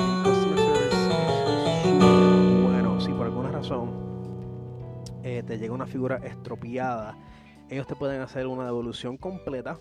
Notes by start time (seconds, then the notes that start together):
Already playing: F#3 F#4
0.25 G4
0.57 A4
0.75 B4
0.91 F#3 A#4
1.10 E3
1.28 C#3
1.46 D3
1.66 E3
1.83 F#3
2.00 B1 F#2 F#3 B3 D4 F#4 D5